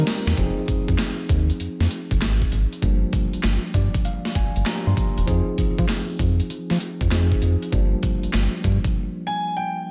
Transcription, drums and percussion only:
0.07 snare loud
0.07 open hi-hat medium
0.27 snare loud
0.27 closed hi-hat medium
0.38 kick loud
0.38 closed hi-hat medium
0.68 kick medium
0.68 closed hi-hat medium
0.88 kick medium
0.88 closed hi-hat soft
0.98 snare loud
0.98 clap medium
0.98 closed hi-hat medium
1.29 kick loud
1.29 closed hi-hat medium
1.50 closed hi-hat soft
1.60 closed hi-hat medium
1.81 snare medium
1.91 closed hi-hat medium
2.11 kick medium
2.11 closed hi-hat soft
2.21 snare loud
2.21 clap medium
2.21 closed hi-hat medium
2.42 kick medium
2.52 closed hi-hat medium
2.73 closed hi-hat soft
2.82 kick medium
2.82 closed hi-hat medium
3.13 kick medium
3.13 closed hi-hat medium
3.33 closed hi-hat soft
3.43 snare loud
3.43 clap medium
3.43 closed hi-hat medium
3.74 kick medium
3.74 closed hi-hat medium
3.94 kick medium
3.94 closed hi-hat medium
4.05 closed hi-hat medium
4.25 snare medium
4.35 kick medium
4.35 closed hi-hat medium
4.56 closed hi-hat soft
4.66 snare loud
4.66 clap medium
4.66 closed hi-hat medium
4.97 kick medium
4.97 closed hi-hat medium
5.18 closed hi-hat medium
5.28 kick loud
5.28 closed hi-hat medium
5.58 kick medium
5.58 closed hi-hat medium
5.78 kick loud
5.78 closed hi-hat soft
5.88 snare loud
5.88 clap medium
5.88 closed hi-hat medium
6.19 kick medium
6.19 closed hi-hat medium
6.40 closed hi-hat soft
6.50 closed hi-hat medium
6.70 snare medium
6.80 closed hi-hat medium
7.01 kick medium
7.01 closed hi-hat medium
7.11 snare loud
7.11 clap medium
7.11 closed hi-hat medium
7.32 kick medium
7.42 closed hi-hat medium
7.62 closed hi-hat soft
7.72 kick loud
7.72 closed hi-hat medium
8.03 kick medium
8.03 closed hi-hat medium
8.23 closed hi-hat soft
8.33 snare loud
8.33 clap medium
8.33 closed hi-hat medium
8.64 kick loud
8.64 closed hi-hat medium
8.84 kick medium
8.84 closed hi-hat soft

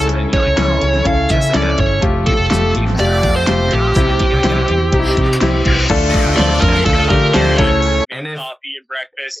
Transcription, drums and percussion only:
0.09 closed hi-hat medium
0.33 kick medium
0.33 closed hi-hat medium
0.57 snare loud
0.57 closed hi-hat medium
0.82 closed hi-hat medium
0.94 snare soft
1.05 kick medium
1.05 closed hi-hat medium
1.30 kick medium
1.30 closed hi-hat medium
1.54 snare loud
1.54 closed hi-hat medium
1.78 kick medium
1.78 closed hi-hat medium
2.02 kick medium
2.02 closed hi-hat medium
2.26 kick medium
2.26 closed hi-hat medium
2.50 snare loud
2.50 closed hi-hat medium
2.75 closed hi-hat medium
2.87 snare soft
2.99 closed hi-hat medium
3.23 kick medium
3.23 closed hi-hat medium
3.47 snare medium
3.47 closed hi-hat medium
3.71 closed hi-hat medium
3.95 kick loud
3.95 closed hi-hat medium
4.19 kick medium
4.19 closed hi-hat medium
4.43 snare medium
4.43 closed hi-hat medium
4.68 closed hi-hat medium
4.92 kick medium
4.92 closed hi-hat medium
5.17 kick medium
5.17 closed hi-hat medium
5.41 snare medium
5.41 closed hi-hat medium
5.65 kick medium
5.65 closed hi-hat medium
5.90 kick loud
5.90 crash loud
5.90 ride medium
6.14 kick medium
6.14 ride medium
6.38 snare loud
6.38 ride medium
6.62 kick loud
6.62 ride medium
6.74 snare soft
6.86 kick medium
6.86 ride medium
7.10 kick medium
7.10 ride medium
7.34 snare loud
7.34 ride medium
7.58 kick loud
7.58 open hi-hat medium
7.58 ride soft
7.82 ride medium

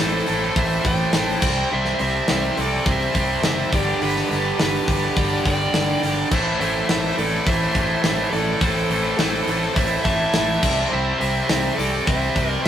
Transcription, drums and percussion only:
0.26 open hi-hat medium
0.56 kick loud
0.56 open hi-hat medium
0.84 kick medium
0.84 open hi-hat medium
1.13 snare loud
1.13 open hi-hat medium
1.42 kick loud
1.42 crash loud
1.85 snare soft
1.99 open hi-hat medium
2.28 snare loud
2.28 open hi-hat medium
2.57 open hi-hat medium
2.86 kick loud
2.86 open hi-hat medium
3.15 kick medium
3.15 open hi-hat medium
3.43 snare loud
3.43 open hi-hat medium
3.72 kick loud
3.72 open hi-hat medium
4.02 open hi-hat medium
4.16 snare soft
4.31 open hi-hat medium
4.59 snare loud
4.59 open hi-hat medium
4.88 kick medium
4.88 open hi-hat medium
5.17 kick loud
5.17 open hi-hat medium
5.45 kick medium
5.45 open hi-hat medium
5.74 snare loud
5.74 open hi-hat medium
6.03 open hi-hat medium
6.32 kick loud
6.32 crash loud
6.61 open hi-hat medium
6.89 snare loud
6.89 open hi-hat medium
7.18 open hi-hat medium
7.47 kick loud
7.47 open hi-hat medium
7.75 kick medium
7.75 open hi-hat medium
8.04 snare loud
8.04 open hi-hat medium
8.33 open hi-hat medium
8.61 kick loud
8.61 open hi-hat medium
8.91 open hi-hat medium
9.19 snare loud
9.19 open hi-hat medium
9.47 open hi-hat medium
9.76 kick loud
9.76 open hi-hat medium
10.05 kick medium
10.05 open hi-hat medium
10.34 snare loud
10.34 open hi-hat medium
10.63 kick loud
10.63 crash loud
11.21 open hi-hat medium
11.49 snare loud
11.49 open hi-hat medium
11.79 open hi-hat medium
12.07 kick loud
12.07 open hi-hat medium
12.36 kick medium
12.36 open hi-hat medium

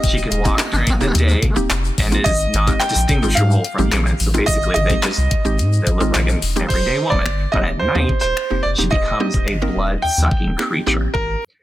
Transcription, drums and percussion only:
0.04 kick loud
0.04 closed hi-hat loud
0.04 shaker medium
0.18 shaker medium
0.31 closed hi-hat medium
0.31 shaker soft
0.45 kick medium
0.45 closed hi-hat medium
0.45 shaker soft
0.58 snare medium
0.58 clap loud
0.58 closed hi-hat loud
0.58 shaker medium
0.73 shaker soft
0.87 kick medium
0.87 closed hi-hat medium
0.87 shaker medium
1.01 shaker medium
1.15 closed hi-hat loud
1.15 shaker medium
1.29 shaker medium
1.43 kick medium
1.43 closed hi-hat medium
1.56 shaker medium
1.70 snare medium
1.70 clap loud
1.70 closed hi-hat medium
1.70 shaker medium
1.84 shaker medium
1.98 kick loud
1.98 open hi-hat loud
2.12 closed hi-hat medium
2.12 shaker medium
2.26 kick loud
2.26 closed hi-hat loud
2.26 shaker medium
2.40 shaker soft
2.53 closed hi-hat medium
2.53 shaker soft
2.67 kick loud
2.67 closed hi-hat medium
2.67 shaker soft
2.80 snare medium
2.80 clap loud
2.80 closed hi-hat loud
2.80 shaker medium
2.95 shaker medium
3.09 kick medium
3.09 closed hi-hat medium
3.09 shaker medium
3.23 shaker medium
3.37 closed hi-hat loud
3.37 shaker medium
3.51 shaker medium
3.64 closed hi-hat medium
3.79 shaker medium
3.92 snare medium
3.92 clap loud
3.92 closed hi-hat medium
3.92 shaker medium
4.07 shaker medium
4.20 open hi-hat loud
4.34 closed hi-hat medium
4.34 shaker medium
4.48 kick loud
4.48 closed hi-hat loud
4.48 shaker medium
4.62 shaker soft
4.76 closed hi-hat medium
4.90 kick loud
4.90 closed hi-hat medium
4.90 shaker soft
5.02 snare medium
5.02 clap loud
5.02 closed hi-hat loud
5.02 shaker medium
5.18 shaker soft
5.31 kick medium
5.31 closed hi-hat medium
5.45 shaker soft
5.59 closed hi-hat loud
5.59 shaker medium
5.73 shaker medium
5.87 kick medium
5.87 closed hi-hat medium
5.87 shaker medium
6.01 shaker medium
6.14 snare medium
6.14 clap loud
6.14 closed hi-hat medium
6.14 shaker medium
6.29 shaker medium
6.42 open hi-hat loud
6.42 shaker soft
6.57 closed hi-hat soft
6.57 shaker medium
6.70 kick loud
6.70 crash medium
7.12 kick medium
7.26 finger snap loud
7.54 kick medium
8.09 kick medium
8.37 finger snap loud
8.92 kick loud
9.34 kick medium
9.48 finger snap loud
10.31 kick medium
10.59 finger snap loud
11.15 kick loud

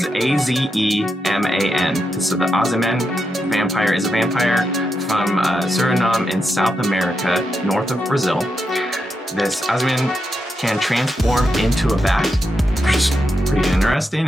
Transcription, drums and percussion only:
0.04 closed hi-hat medium
0.12 cross-stick soft
0.21 closed hi-hat loud
0.21 shaker medium
0.30 cross-stick soft
0.38 closed hi-hat medium
0.56 closed hi-hat medium
0.56 shaker medium
0.73 closed hi-hat medium
0.91 closed hi-hat loud
0.91 shaker medium
1.08 closed hi-hat medium
1.26 closed hi-hat loud
1.26 shaker medium
1.43 closed hi-hat medium
1.52 cross-stick soft
1.61 closed hi-hat loud
1.61 shaker medium
1.69 cross-stick soft
1.78 closed hi-hat medium
1.95 closed hi-hat medium
1.95 shaker medium
2.13 closed hi-hat medium
2.30 closed hi-hat loud
2.30 shaker medium
2.48 closed hi-hat medium
2.65 closed hi-hat medium
2.65 shaker medium
2.82 closed hi-hat medium
2.91 cross-stick soft
3.00 closed hi-hat medium
3.00 shaker medium
3.09 cross-stick soft
3.17 closed hi-hat medium
3.35 closed hi-hat medium
3.35 shaker medium
3.52 closed hi-hat medium
3.70 closed hi-hat medium
3.70 shaker medium
3.87 closed hi-hat medium
4.05 closed hi-hat medium
4.05 shaker medium
4.22 closed hi-hat medium
4.31 cross-stick soft
4.31 shaker soft
4.40 closed hi-hat medium
4.40 shaker medium
4.48 cross-stick soft
4.57 closed hi-hat medium
4.74 closed hi-hat medium
4.74 shaker medium
4.92 closed hi-hat medium
5.01 shaker soft
5.09 closed hi-hat medium
5.09 shaker medium
5.27 closed hi-hat medium
5.44 cross-stick soft
5.44 closed hi-hat medium
5.44 shaker medium
5.62 closed hi-hat medium
5.79 closed hi-hat medium
5.79 shaker medium
5.97 closed hi-hat medium
6.14 closed hi-hat medium
6.14 shaker medium
6.31 closed hi-hat medium
6.49 closed hi-hat medium
6.49 shaker medium
6.66 closed hi-hat medium
6.84 closed hi-hat medium
6.84 shaker medium
7.01 closed hi-hat medium
7.19 closed hi-hat loud
7.19 shaker medium
7.36 closed hi-hat medium
7.54 closed hi-hat medium
7.54 shaker medium
7.71 closed hi-hat medium
7.88 closed hi-hat medium
7.88 shaker medium
8.06 closed hi-hat medium
8.23 closed hi-hat medium
8.23 shaker medium
8.41 closed hi-hat medium
8.58 closed hi-hat loud
8.58 shaker medium
8.75 closed hi-hat medium
8.93 closed hi-hat medium
8.93 shaker medium
9.10 closed hi-hat medium
9.28 closed hi-hat loud
9.28 shaker medium
9.45 closed hi-hat medium
9.63 closed hi-hat loud
9.63 shaker medium
9.80 closed hi-hat medium
9.89 shaker soft
9.98 closed hi-hat loud
9.98 shaker medium
10.15 closed hi-hat medium
10.24 shaker soft
10.33 closed hi-hat loud
10.33 shaker medium
10.50 closed hi-hat medium
10.59 shaker soft
10.68 closed hi-hat loud
10.68 shaker medium
10.85 snare medium
10.97 snare medium
11.08 snare loud
11.20 kick loud
11.20 closed hi-hat medium
11.20 crash loud
11.28 cross-stick soft
11.37 closed hi-hat medium
11.37 closed hi-hat loud
11.37 shaker medium
11.46 cross-stick soft
11.46 closed hi-hat soft
11.55 snare loud
11.55 closed hi-hat medium
11.72 closed hi-hat medium
11.72 closed hi-hat loud
11.72 shaker medium
11.81 closed hi-hat soft
11.89 closed hi-hat medium
11.98 snare medium
12.07 kick medium
12.07 snare soft
12.07 closed hi-hat loud
12.07 closed hi-hat medium
12.07 shaker medium
12.24 snare loud
12.24 closed hi-hat medium
12.33 kick loud
12.33 shaker soft
12.42 closed hi-hat medium
12.42 closed hi-hat loud
12.42 shaker medium
12.59 kick loud
12.59 closed hi-hat medium
12.68 cross-stick soft
12.68 closed hi-hat soft
12.77 snare soft
12.77 closed hi-hat loud
12.77 closed hi-hat medium
12.77 shaker medium
12.85 cross-stick soft
12.94 snare loud
12.94 closed hi-hat medium
13.03 closed hi-hat soft
13.12 cross-stick soft
13.12 snare loud
13.12 closed hi-hat medium
13.12 closed hi-hat loud
13.12 shaker medium
13.29 closed hi-hat medium
13.38 closed hi-hat soft
13.46 closed hi-hat medium
13.46 closed hi-hat loud
13.46 shaker medium
13.64 snare loud
13.64 closed hi-hat medium
13.73 kick loud
13.73 shaker soft
13.81 snare soft
13.81 closed hi-hat medium
13.81 shaker medium

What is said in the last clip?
It's A Z E M A N. This is the Azeman vampire is a vampire from uh, Suriname in South America, north of Brazil. This Azeman can transform into a bat, which is pretty interesting.